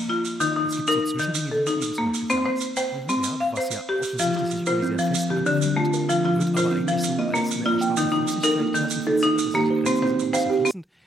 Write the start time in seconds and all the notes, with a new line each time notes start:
0.09 F4
0.25 maracas
0.40 D#3 D#4, maracas
0.56 D#4
0.72 maracas
0.87 D#4 A#4, maracas
1.19 D#3, maracas
1.34 maracas
1.51 A4
1.67 D#4, maracas
1.82 maracas
1.98 A#3
2.14 maracas
2.30 C4 C5, maracas
2.46 C5
2.61 maracas
2.76 C5 G5, maracas
3.09 C4, maracas
3.23 maracas
3.40 F5
3.56 C5, maracas
3.71 maracas
3.89 G4
4.03 maracas
4.19 F3 F4, maracas
4.36 F3 F4
4.51 maracas
4.66 F4 A#4 C5, maracas
4.82 C4
4.98 F3, maracas
5.14 maracas
5.30 D3 G4
5.46 D3 D4, maracas
5.62 maracas
5.77 D3 A3 F4
5.93 A#4, maracas
6.09 F3 F4, maracas
6.25 F3 F4
6.41 maracas
6.56 F4 A#4 C5, maracas
6.71 C4
6.88 F3, maracas
7.04 maracas
7.19 A#3 D#5
7.34 A#3 A#4, maracas
7.51 maracas
7.66 A#3 F4 D5
7.81 G5, maracas
7.97 D#3 D#4, maracas
8.12 D#3 D#4
8.28 maracas
8.43 D#4 A4 A#4, maracas
8.60 A#3
8.74 D#3, maracas
8.90 maracas
9.07 D#4 A4
9.23 D#4, maracas
9.38 maracas
9.54 D#3 A#3 G4
9.70 C5
9.86 C4 C5, maracas
10.02 C4 C5
10.19 maracas
10.33 C5 F5 G5, maracas
10.50 G4
10.65 C4, maracas